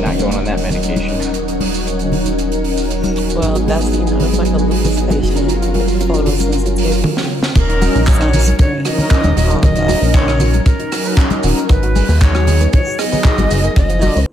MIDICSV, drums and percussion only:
0, 0, Header, 1, 2, 480
1, 0, Start_track
1, 0, Key_signature, -6, "minor"
1, 0, Tempo, 517241
1, 1254, Time_signature, 4, 2, 24, 8
1, 13235, End_track
2, 0, Start_track
2, 0, Title_t, "Drums"
2, 53, Note_on_c, 9, 46, 95
2, 60, Note_on_c, 9, 64, 66
2, 146, Note_off_c, 9, 46, 0
2, 153, Note_off_c, 9, 64, 0
2, 175, Note_on_c, 9, 42, 55
2, 180, Note_on_c, 9, 63, 58
2, 180, Note_on_c, 9, 82, 65
2, 268, Note_off_c, 9, 42, 0
2, 273, Note_off_c, 9, 63, 0
2, 273, Note_off_c, 9, 82, 0
2, 292, Note_on_c, 9, 42, 85
2, 296, Note_on_c, 9, 82, 60
2, 385, Note_off_c, 9, 42, 0
2, 389, Note_off_c, 9, 82, 0
2, 421, Note_on_c, 9, 82, 42
2, 514, Note_off_c, 9, 82, 0
2, 532, Note_on_c, 9, 46, 100
2, 625, Note_off_c, 9, 46, 0
2, 653, Note_on_c, 9, 64, 66
2, 662, Note_on_c, 9, 82, 66
2, 746, Note_off_c, 9, 64, 0
2, 755, Note_off_c, 9, 82, 0
2, 770, Note_on_c, 9, 42, 87
2, 770, Note_on_c, 9, 82, 64
2, 863, Note_off_c, 9, 42, 0
2, 863, Note_off_c, 9, 82, 0
2, 893, Note_on_c, 9, 42, 47
2, 893, Note_on_c, 9, 63, 78
2, 895, Note_on_c, 9, 82, 45
2, 985, Note_off_c, 9, 63, 0
2, 986, Note_off_c, 9, 42, 0
2, 988, Note_off_c, 9, 82, 0
2, 1005, Note_on_c, 9, 46, 88
2, 1097, Note_off_c, 9, 46, 0
2, 1127, Note_on_c, 9, 42, 47
2, 1136, Note_on_c, 9, 82, 74
2, 1220, Note_off_c, 9, 42, 0
2, 1229, Note_off_c, 9, 82, 0
2, 1243, Note_on_c, 9, 42, 83
2, 1249, Note_on_c, 9, 82, 58
2, 1336, Note_off_c, 9, 42, 0
2, 1342, Note_off_c, 9, 82, 0
2, 1375, Note_on_c, 9, 42, 60
2, 1375, Note_on_c, 9, 82, 43
2, 1467, Note_off_c, 9, 42, 0
2, 1468, Note_off_c, 9, 82, 0
2, 1487, Note_on_c, 9, 63, 81
2, 1491, Note_on_c, 9, 46, 102
2, 1580, Note_off_c, 9, 63, 0
2, 1584, Note_off_c, 9, 46, 0
2, 1618, Note_on_c, 9, 82, 66
2, 1711, Note_off_c, 9, 82, 0
2, 1736, Note_on_c, 9, 42, 72
2, 1742, Note_on_c, 9, 82, 57
2, 1829, Note_off_c, 9, 42, 0
2, 1835, Note_off_c, 9, 82, 0
2, 1849, Note_on_c, 9, 42, 45
2, 1859, Note_on_c, 9, 82, 43
2, 1942, Note_off_c, 9, 42, 0
2, 1952, Note_off_c, 9, 82, 0
2, 1966, Note_on_c, 9, 64, 68
2, 1974, Note_on_c, 9, 46, 92
2, 2059, Note_off_c, 9, 64, 0
2, 2067, Note_off_c, 9, 46, 0
2, 2088, Note_on_c, 9, 63, 54
2, 2094, Note_on_c, 9, 42, 55
2, 2096, Note_on_c, 9, 82, 67
2, 2181, Note_off_c, 9, 63, 0
2, 2186, Note_off_c, 9, 42, 0
2, 2189, Note_off_c, 9, 82, 0
2, 2213, Note_on_c, 9, 42, 76
2, 2216, Note_on_c, 9, 82, 59
2, 2306, Note_off_c, 9, 42, 0
2, 2309, Note_off_c, 9, 82, 0
2, 2336, Note_on_c, 9, 42, 51
2, 2341, Note_on_c, 9, 82, 45
2, 2429, Note_off_c, 9, 42, 0
2, 2433, Note_off_c, 9, 82, 0
2, 2453, Note_on_c, 9, 46, 95
2, 2546, Note_off_c, 9, 46, 0
2, 2574, Note_on_c, 9, 82, 72
2, 2667, Note_off_c, 9, 82, 0
2, 2695, Note_on_c, 9, 42, 82
2, 2700, Note_on_c, 9, 82, 64
2, 2788, Note_off_c, 9, 42, 0
2, 2793, Note_off_c, 9, 82, 0
2, 2817, Note_on_c, 9, 42, 48
2, 2817, Note_on_c, 9, 63, 86
2, 2823, Note_on_c, 9, 82, 46
2, 2910, Note_off_c, 9, 42, 0
2, 2910, Note_off_c, 9, 63, 0
2, 2915, Note_off_c, 9, 82, 0
2, 2931, Note_on_c, 9, 46, 100
2, 3024, Note_off_c, 9, 46, 0
2, 3058, Note_on_c, 9, 42, 44
2, 3062, Note_on_c, 9, 82, 72
2, 3151, Note_off_c, 9, 42, 0
2, 3155, Note_off_c, 9, 82, 0
2, 3175, Note_on_c, 9, 42, 81
2, 3177, Note_on_c, 9, 82, 65
2, 3268, Note_off_c, 9, 42, 0
2, 3270, Note_off_c, 9, 82, 0
2, 3297, Note_on_c, 9, 42, 55
2, 3301, Note_on_c, 9, 82, 47
2, 3389, Note_off_c, 9, 42, 0
2, 3394, Note_off_c, 9, 82, 0
2, 3414, Note_on_c, 9, 63, 86
2, 3415, Note_on_c, 9, 46, 97
2, 3507, Note_off_c, 9, 63, 0
2, 3508, Note_off_c, 9, 46, 0
2, 3534, Note_on_c, 9, 82, 65
2, 3627, Note_off_c, 9, 82, 0
2, 3648, Note_on_c, 9, 82, 61
2, 3653, Note_on_c, 9, 42, 80
2, 3740, Note_off_c, 9, 82, 0
2, 3746, Note_off_c, 9, 42, 0
2, 3776, Note_on_c, 9, 82, 44
2, 3869, Note_off_c, 9, 82, 0
2, 3895, Note_on_c, 9, 46, 104
2, 3897, Note_on_c, 9, 64, 75
2, 3987, Note_off_c, 9, 46, 0
2, 3990, Note_off_c, 9, 64, 0
2, 4019, Note_on_c, 9, 63, 64
2, 4024, Note_on_c, 9, 42, 57
2, 4026, Note_on_c, 9, 82, 67
2, 4112, Note_off_c, 9, 63, 0
2, 4117, Note_off_c, 9, 42, 0
2, 4119, Note_off_c, 9, 82, 0
2, 4129, Note_on_c, 9, 42, 77
2, 4138, Note_on_c, 9, 82, 61
2, 4222, Note_off_c, 9, 42, 0
2, 4230, Note_off_c, 9, 82, 0
2, 4254, Note_on_c, 9, 82, 49
2, 4347, Note_off_c, 9, 82, 0
2, 4371, Note_on_c, 9, 46, 104
2, 4464, Note_off_c, 9, 46, 0
2, 4497, Note_on_c, 9, 64, 67
2, 4498, Note_on_c, 9, 82, 73
2, 4590, Note_off_c, 9, 64, 0
2, 4591, Note_off_c, 9, 82, 0
2, 4614, Note_on_c, 9, 42, 81
2, 4617, Note_on_c, 9, 82, 55
2, 4707, Note_off_c, 9, 42, 0
2, 4710, Note_off_c, 9, 82, 0
2, 4736, Note_on_c, 9, 63, 86
2, 4742, Note_on_c, 9, 42, 51
2, 4744, Note_on_c, 9, 82, 46
2, 4829, Note_off_c, 9, 63, 0
2, 4835, Note_off_c, 9, 42, 0
2, 4837, Note_off_c, 9, 82, 0
2, 4856, Note_on_c, 9, 46, 90
2, 4949, Note_off_c, 9, 46, 0
2, 4976, Note_on_c, 9, 42, 45
2, 4979, Note_on_c, 9, 82, 64
2, 5069, Note_off_c, 9, 42, 0
2, 5072, Note_off_c, 9, 82, 0
2, 5092, Note_on_c, 9, 82, 65
2, 5098, Note_on_c, 9, 42, 83
2, 5185, Note_off_c, 9, 82, 0
2, 5191, Note_off_c, 9, 42, 0
2, 5219, Note_on_c, 9, 82, 44
2, 5221, Note_on_c, 9, 42, 59
2, 5312, Note_off_c, 9, 82, 0
2, 5314, Note_off_c, 9, 42, 0
2, 5328, Note_on_c, 9, 46, 96
2, 5335, Note_on_c, 9, 63, 78
2, 5421, Note_off_c, 9, 46, 0
2, 5428, Note_off_c, 9, 63, 0
2, 5456, Note_on_c, 9, 82, 67
2, 5549, Note_off_c, 9, 82, 0
2, 5573, Note_on_c, 9, 82, 57
2, 5575, Note_on_c, 9, 42, 74
2, 5666, Note_off_c, 9, 82, 0
2, 5668, Note_off_c, 9, 42, 0
2, 5696, Note_on_c, 9, 42, 45
2, 5700, Note_on_c, 9, 82, 47
2, 5789, Note_off_c, 9, 42, 0
2, 5793, Note_off_c, 9, 82, 0
2, 5809, Note_on_c, 9, 46, 104
2, 5817, Note_on_c, 9, 64, 73
2, 5902, Note_off_c, 9, 46, 0
2, 5910, Note_off_c, 9, 64, 0
2, 5938, Note_on_c, 9, 63, 66
2, 5939, Note_on_c, 9, 82, 76
2, 5940, Note_on_c, 9, 42, 65
2, 6031, Note_off_c, 9, 63, 0
2, 6032, Note_off_c, 9, 82, 0
2, 6033, Note_off_c, 9, 42, 0
2, 6053, Note_on_c, 9, 82, 66
2, 6057, Note_on_c, 9, 42, 82
2, 6146, Note_off_c, 9, 82, 0
2, 6150, Note_off_c, 9, 42, 0
2, 6178, Note_on_c, 9, 82, 46
2, 6179, Note_on_c, 9, 42, 51
2, 6270, Note_off_c, 9, 82, 0
2, 6272, Note_off_c, 9, 42, 0
2, 6293, Note_on_c, 9, 46, 107
2, 6386, Note_off_c, 9, 46, 0
2, 6420, Note_on_c, 9, 82, 74
2, 6513, Note_off_c, 9, 82, 0
2, 6532, Note_on_c, 9, 48, 59
2, 6625, Note_off_c, 9, 48, 0
2, 6653, Note_on_c, 9, 38, 60
2, 6746, Note_off_c, 9, 38, 0
2, 6891, Note_on_c, 9, 38, 72
2, 6984, Note_off_c, 9, 38, 0
2, 7011, Note_on_c, 9, 36, 121
2, 7012, Note_on_c, 9, 42, 93
2, 7013, Note_on_c, 9, 37, 64
2, 7015, Note_on_c, 9, 82, 61
2, 7016, Note_on_c, 9, 49, 107
2, 7104, Note_off_c, 9, 36, 0
2, 7104, Note_off_c, 9, 42, 0
2, 7106, Note_off_c, 9, 37, 0
2, 7108, Note_off_c, 9, 82, 0
2, 7109, Note_off_c, 9, 49, 0
2, 7142, Note_on_c, 9, 42, 64
2, 7235, Note_off_c, 9, 42, 0
2, 7254, Note_on_c, 9, 63, 100
2, 7254, Note_on_c, 9, 82, 87
2, 7263, Note_on_c, 9, 46, 97
2, 7347, Note_off_c, 9, 63, 0
2, 7347, Note_off_c, 9, 82, 0
2, 7356, Note_off_c, 9, 46, 0
2, 7383, Note_on_c, 9, 82, 49
2, 7476, Note_off_c, 9, 82, 0
2, 7491, Note_on_c, 9, 39, 114
2, 7496, Note_on_c, 9, 36, 109
2, 7496, Note_on_c, 9, 42, 93
2, 7501, Note_on_c, 9, 82, 61
2, 7584, Note_off_c, 9, 39, 0
2, 7589, Note_off_c, 9, 36, 0
2, 7589, Note_off_c, 9, 42, 0
2, 7594, Note_off_c, 9, 82, 0
2, 7617, Note_on_c, 9, 37, 81
2, 7617, Note_on_c, 9, 82, 47
2, 7710, Note_off_c, 9, 37, 0
2, 7710, Note_off_c, 9, 82, 0
2, 7734, Note_on_c, 9, 46, 117
2, 7734, Note_on_c, 9, 64, 87
2, 7734, Note_on_c, 9, 82, 91
2, 7826, Note_off_c, 9, 64, 0
2, 7827, Note_off_c, 9, 46, 0
2, 7827, Note_off_c, 9, 82, 0
2, 7856, Note_on_c, 9, 82, 56
2, 7864, Note_on_c, 9, 63, 68
2, 7865, Note_on_c, 9, 42, 67
2, 7949, Note_off_c, 9, 82, 0
2, 7957, Note_off_c, 9, 42, 0
2, 7957, Note_off_c, 9, 63, 0
2, 7969, Note_on_c, 9, 42, 96
2, 7973, Note_on_c, 9, 82, 62
2, 7974, Note_on_c, 9, 36, 121
2, 8062, Note_off_c, 9, 42, 0
2, 8066, Note_off_c, 9, 82, 0
2, 8067, Note_off_c, 9, 36, 0
2, 8210, Note_on_c, 9, 46, 104
2, 8215, Note_on_c, 9, 37, 69
2, 8215, Note_on_c, 9, 82, 77
2, 8303, Note_off_c, 9, 46, 0
2, 8308, Note_off_c, 9, 37, 0
2, 8308, Note_off_c, 9, 82, 0
2, 8335, Note_on_c, 9, 64, 86
2, 8343, Note_on_c, 9, 82, 46
2, 8428, Note_off_c, 9, 64, 0
2, 8436, Note_off_c, 9, 82, 0
2, 8447, Note_on_c, 9, 82, 66
2, 8451, Note_on_c, 9, 36, 110
2, 8453, Note_on_c, 9, 39, 127
2, 8453, Note_on_c, 9, 42, 97
2, 8539, Note_off_c, 9, 82, 0
2, 8544, Note_off_c, 9, 36, 0
2, 8546, Note_off_c, 9, 39, 0
2, 8546, Note_off_c, 9, 42, 0
2, 8571, Note_on_c, 9, 42, 53
2, 8574, Note_on_c, 9, 63, 90
2, 8574, Note_on_c, 9, 82, 53
2, 8663, Note_off_c, 9, 42, 0
2, 8667, Note_off_c, 9, 63, 0
2, 8667, Note_off_c, 9, 82, 0
2, 8693, Note_on_c, 9, 46, 109
2, 8701, Note_on_c, 9, 82, 93
2, 8786, Note_off_c, 9, 46, 0
2, 8794, Note_off_c, 9, 82, 0
2, 8818, Note_on_c, 9, 82, 52
2, 8824, Note_on_c, 9, 42, 58
2, 8911, Note_off_c, 9, 82, 0
2, 8917, Note_off_c, 9, 42, 0
2, 8934, Note_on_c, 9, 42, 91
2, 8935, Note_on_c, 9, 36, 117
2, 8937, Note_on_c, 9, 37, 62
2, 8939, Note_on_c, 9, 82, 58
2, 9027, Note_off_c, 9, 42, 0
2, 9028, Note_off_c, 9, 36, 0
2, 9030, Note_off_c, 9, 37, 0
2, 9032, Note_off_c, 9, 82, 0
2, 9053, Note_on_c, 9, 42, 71
2, 9062, Note_on_c, 9, 82, 50
2, 9145, Note_off_c, 9, 42, 0
2, 9155, Note_off_c, 9, 82, 0
2, 9174, Note_on_c, 9, 46, 117
2, 9174, Note_on_c, 9, 63, 89
2, 9178, Note_on_c, 9, 82, 86
2, 9266, Note_off_c, 9, 63, 0
2, 9267, Note_off_c, 9, 46, 0
2, 9271, Note_off_c, 9, 82, 0
2, 9307, Note_on_c, 9, 82, 51
2, 9399, Note_off_c, 9, 82, 0
2, 9411, Note_on_c, 9, 36, 127
2, 9414, Note_on_c, 9, 82, 60
2, 9421, Note_on_c, 9, 39, 122
2, 9503, Note_off_c, 9, 36, 0
2, 9507, Note_off_c, 9, 82, 0
2, 9513, Note_off_c, 9, 39, 0
2, 9541, Note_on_c, 9, 37, 83
2, 9543, Note_on_c, 9, 82, 48
2, 9634, Note_off_c, 9, 37, 0
2, 9636, Note_off_c, 9, 82, 0
2, 9648, Note_on_c, 9, 64, 80
2, 9650, Note_on_c, 9, 46, 101
2, 9651, Note_on_c, 9, 82, 84
2, 9741, Note_off_c, 9, 64, 0
2, 9743, Note_off_c, 9, 46, 0
2, 9744, Note_off_c, 9, 82, 0
2, 9776, Note_on_c, 9, 82, 49
2, 9782, Note_on_c, 9, 42, 69
2, 9783, Note_on_c, 9, 63, 65
2, 9869, Note_off_c, 9, 82, 0
2, 9875, Note_off_c, 9, 42, 0
2, 9875, Note_off_c, 9, 63, 0
2, 9890, Note_on_c, 9, 42, 85
2, 9892, Note_on_c, 9, 36, 117
2, 9896, Note_on_c, 9, 82, 56
2, 9983, Note_off_c, 9, 42, 0
2, 9985, Note_off_c, 9, 36, 0
2, 9989, Note_off_c, 9, 82, 0
2, 10018, Note_on_c, 9, 42, 50
2, 10111, Note_off_c, 9, 42, 0
2, 10133, Note_on_c, 9, 46, 112
2, 10135, Note_on_c, 9, 82, 80
2, 10136, Note_on_c, 9, 37, 72
2, 10226, Note_off_c, 9, 46, 0
2, 10228, Note_off_c, 9, 82, 0
2, 10229, Note_off_c, 9, 37, 0
2, 10257, Note_on_c, 9, 82, 48
2, 10350, Note_off_c, 9, 82, 0
2, 10365, Note_on_c, 9, 36, 127
2, 10374, Note_on_c, 9, 82, 58
2, 10376, Note_on_c, 9, 42, 96
2, 10379, Note_on_c, 9, 39, 127
2, 10458, Note_off_c, 9, 36, 0
2, 10466, Note_off_c, 9, 82, 0
2, 10469, Note_off_c, 9, 42, 0
2, 10472, Note_off_c, 9, 39, 0
2, 10489, Note_on_c, 9, 42, 57
2, 10492, Note_on_c, 9, 63, 100
2, 10497, Note_on_c, 9, 82, 52
2, 10582, Note_off_c, 9, 42, 0
2, 10584, Note_off_c, 9, 63, 0
2, 10590, Note_off_c, 9, 82, 0
2, 10609, Note_on_c, 9, 82, 84
2, 10612, Note_on_c, 9, 46, 117
2, 10701, Note_off_c, 9, 82, 0
2, 10704, Note_off_c, 9, 46, 0
2, 10737, Note_on_c, 9, 42, 55
2, 10743, Note_on_c, 9, 82, 56
2, 10830, Note_off_c, 9, 42, 0
2, 10836, Note_off_c, 9, 82, 0
2, 10850, Note_on_c, 9, 42, 87
2, 10852, Note_on_c, 9, 36, 119
2, 10854, Note_on_c, 9, 37, 70
2, 10858, Note_on_c, 9, 82, 61
2, 10943, Note_off_c, 9, 42, 0
2, 10945, Note_off_c, 9, 36, 0
2, 10947, Note_off_c, 9, 37, 0
2, 10951, Note_off_c, 9, 82, 0
2, 10977, Note_on_c, 9, 42, 59
2, 11070, Note_off_c, 9, 42, 0
2, 11095, Note_on_c, 9, 82, 78
2, 11096, Note_on_c, 9, 46, 108
2, 11097, Note_on_c, 9, 63, 104
2, 11187, Note_off_c, 9, 82, 0
2, 11189, Note_off_c, 9, 46, 0
2, 11190, Note_off_c, 9, 63, 0
2, 11223, Note_on_c, 9, 82, 52
2, 11315, Note_off_c, 9, 82, 0
2, 11333, Note_on_c, 9, 82, 63
2, 11334, Note_on_c, 9, 36, 116
2, 11336, Note_on_c, 9, 42, 91
2, 11340, Note_on_c, 9, 39, 115
2, 11426, Note_off_c, 9, 82, 0
2, 11427, Note_off_c, 9, 36, 0
2, 11429, Note_off_c, 9, 42, 0
2, 11432, Note_off_c, 9, 39, 0
2, 11459, Note_on_c, 9, 37, 83
2, 11460, Note_on_c, 9, 82, 45
2, 11552, Note_off_c, 9, 37, 0
2, 11553, Note_off_c, 9, 82, 0
2, 11573, Note_on_c, 9, 64, 86
2, 11574, Note_on_c, 9, 46, 109
2, 11579, Note_on_c, 9, 82, 84
2, 11666, Note_off_c, 9, 46, 0
2, 11666, Note_off_c, 9, 64, 0
2, 11672, Note_off_c, 9, 82, 0
2, 11695, Note_on_c, 9, 42, 62
2, 11697, Note_on_c, 9, 63, 71
2, 11700, Note_on_c, 9, 82, 52
2, 11787, Note_off_c, 9, 42, 0
2, 11790, Note_off_c, 9, 63, 0
2, 11793, Note_off_c, 9, 82, 0
2, 11812, Note_on_c, 9, 82, 57
2, 11813, Note_on_c, 9, 42, 85
2, 11818, Note_on_c, 9, 36, 115
2, 11905, Note_off_c, 9, 82, 0
2, 11906, Note_off_c, 9, 42, 0
2, 11910, Note_off_c, 9, 36, 0
2, 12051, Note_on_c, 9, 46, 109
2, 12054, Note_on_c, 9, 37, 80
2, 12058, Note_on_c, 9, 82, 78
2, 12143, Note_off_c, 9, 46, 0
2, 12146, Note_off_c, 9, 37, 0
2, 12151, Note_off_c, 9, 82, 0
2, 12180, Note_on_c, 9, 82, 48
2, 12185, Note_on_c, 9, 64, 75
2, 12273, Note_off_c, 9, 82, 0
2, 12277, Note_off_c, 9, 64, 0
2, 12289, Note_on_c, 9, 39, 127
2, 12292, Note_on_c, 9, 36, 117
2, 12295, Note_on_c, 9, 82, 59
2, 12382, Note_off_c, 9, 39, 0
2, 12385, Note_off_c, 9, 36, 0
2, 12388, Note_off_c, 9, 82, 0
2, 12415, Note_on_c, 9, 82, 51
2, 12420, Note_on_c, 9, 42, 55
2, 12428, Note_on_c, 9, 63, 96
2, 12508, Note_off_c, 9, 82, 0
2, 12513, Note_off_c, 9, 42, 0
2, 12521, Note_off_c, 9, 63, 0
2, 12533, Note_on_c, 9, 82, 87
2, 12536, Note_on_c, 9, 46, 109
2, 12626, Note_off_c, 9, 82, 0
2, 12629, Note_off_c, 9, 46, 0
2, 12654, Note_on_c, 9, 42, 58
2, 12655, Note_on_c, 9, 82, 56
2, 12746, Note_off_c, 9, 42, 0
2, 12747, Note_off_c, 9, 82, 0
2, 12772, Note_on_c, 9, 36, 127
2, 12775, Note_on_c, 9, 82, 55
2, 12776, Note_on_c, 9, 37, 69
2, 12778, Note_on_c, 9, 42, 78
2, 12865, Note_off_c, 9, 36, 0
2, 12868, Note_off_c, 9, 82, 0
2, 12869, Note_off_c, 9, 37, 0
2, 12871, Note_off_c, 9, 42, 0
2, 12895, Note_on_c, 9, 82, 44
2, 12896, Note_on_c, 9, 42, 62
2, 12988, Note_off_c, 9, 82, 0
2, 12989, Note_off_c, 9, 42, 0
2, 13006, Note_on_c, 9, 82, 75
2, 13017, Note_on_c, 9, 63, 104
2, 13018, Note_on_c, 9, 46, 115
2, 13099, Note_off_c, 9, 82, 0
2, 13109, Note_off_c, 9, 63, 0
2, 13111, Note_off_c, 9, 46, 0
2, 13143, Note_on_c, 9, 82, 52
2, 13235, Note_off_c, 9, 82, 0
2, 13235, End_track
0, 0, End_of_file